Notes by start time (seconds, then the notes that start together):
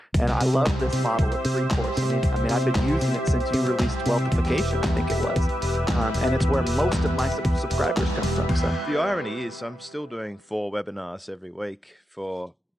0.14 C2 G4 C5 E5, kick, closed hi-hat
0.27 snare, closed hi-hat
0.40 C3, open hi-hat
0.54 closed hi-hat
0.67 C2, kick, snare, clap, closed hi-hat
0.80 closed hi-hat
0.93 C3, open hi-hat
1.06 closed hi-hat
1.19 C2, kick, closed hi-hat
1.32 closed hi-hat
1.45 C3, open hi-hat
1.58 closed hi-hat
1.71 C2, kick, snare, clap, closed hi-hat
1.84 closed hi-hat
1.97 C3, open hi-hat
2.10 closed hi-hat
2.23 C2, kick, closed hi-hat
2.36 closed hi-hat
2.49 C3, open hi-hat
2.62 closed hi-hat
2.75 C2, kick, snare, clap, closed hi-hat
2.88 closed hi-hat
3.01 C3, open hi-hat
3.14 closed hi-hat
3.27 C2, kick, closed hi-hat
3.40 closed hi-hat
3.53 C3, open hi-hat
3.67 closed hi-hat
3.80 C2, kick, snare, clap, closed hi-hat
3.93 closed hi-hat
4.06 C3, open hi-hat
4.19 closed hi-hat
4.32 E2 B4, kick, closed hi-hat
4.45 snare, closed hi-hat
4.58 E1, open hi-hat
4.71 closed hi-hat
4.84 E2, kick, snare, clap, closed hi-hat
4.97 closed hi-hat
5.10 E1, open hi-hat
5.23 closed hi-hat
5.36 E2, kick, closed hi-hat
5.49 closed hi-hat
5.62 E1, open hi-hat
5.75 closed hi-hat
5.88 E2, kick, snare, clap, closed hi-hat
6.01 closed hi-hat
6.14 E1, open hi-hat
6.27 closed hi-hat
6.40 E2, kick, closed hi-hat
6.54 closed hi-hat
6.67 E1, open hi-hat
6.80 closed hi-hat
6.93 E2, kick, snare, clap, closed hi-hat
7.06 closed hi-hat
7.19 E1, open hi-hat
7.32 closed hi-hat
7.45 E2, kick, closed hi-hat
7.58 closed hi-hat
7.71 E1, open hi-hat
7.84 closed hi-hat
7.97 E2, kick, snare, clap, closed hi-hat
8.10 closed hi-hat
8.23 E1, open hi-hat
8.36 closed hi-hat
8.49 E2, kick, crash